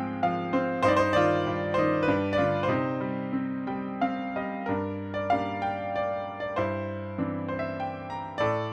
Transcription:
grand piano
Already playing: G#2 F3 G#3 C4 G#4 F5 G5
0.23 F3 F5
0.53 C4 C5
0.83 G2 D#4 C5
0.88 D5
0.97 D#4 C5
1.13 D#3 F4 D5
1.47 G2
1.74 D#3 C5
1.79 D#4
2.03 B4
2.07 G2 D4
2.33 D5
2.38 D3 F4
2.63 C5
2.68 C3 D#4
3.01 G3
3.33 C4
3.67 G3 G5
4.01 C4 F5
4.36 G3 D#5
4.66 G2 D4 A#4
5.14 D5
5.30 G3 A#3 D4 F5
5.62 G5
5.96 D5
6.40 D5
6.56 G2 E4 C5
7.18 E3 C4 D4
7.49 C5
7.59 E5
7.80 G5
8.10 A#5
8.38 A2 A4 D5

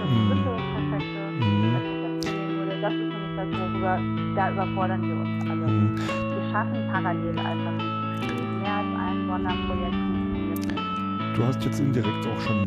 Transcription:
clean electric guitar
Already playing: F#2 C#4 F#4 B4
0.16 C#4
0.36 C#4
0.58 C#3 G4
0.78 D3
0.99 E3 A4
1.42 B4
1.63 E4
1.85 G4
2.26 E3 G4
2.49 E4
2.70 E4
2.90 E4
3.11 E4
3.53 A2 A4
3.74 E4
3.97 E4
4.17 E3
4.39 E4
4.61 E4
4.82 A2
5.03 E4
5.25 E4
5.46 E3
5.68 A4
6.09 A2 C#5
6.32 C#4
6.74 C#4
6.95 E3
7.37 A2 B4
7.59 C#4
7.79 A4
8.02 C#4
8.22 B2 G4
8.43 A2
8.65 G2 G3 A3 D4 G4
9.08 D4
9.49 G3 F#4
9.92 G2 G4
10.14 A3
10.35 D4
10.77 F#2 A4
10.97 G2
11.19 A2 E3 C#4 E4
11.41 C#4
11.62 E4
12.04 E3 B4
12.25 C#4
12.45 A2 C#5

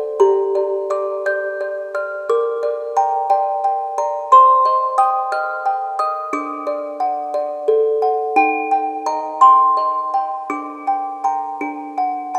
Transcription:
music box
Already playing: D4 D5 F#5
0.20 G4 A#5
0.55 D5
0.90 D5 D6
1.26 D5 G6
1.61 D5
1.94 D5 F6
2.29 A#4 D6
2.63 D5
2.97 G5 A#5
3.30 D5 G5
3.64 G5
3.98 D5 A#5
4.32 C5 C6
4.65 D#5
4.98 G5 D#6
5.32 D#5 F6
5.66 G5
5.99 D#5 D#6
6.33 D4 D6
6.67 D5
7.00 F#5
7.34 D5
7.68 A4
8.02 F#5
8.36 D#4 G5
8.71 G5
9.06 D#5 A#5
9.41 G5 C6
9.77 D#5
10.14 G5
10.50 D4 D6
10.87 G5
11.24 G5 A#5
11.61 D4
11.98 F#5
12.35 F#5 A5

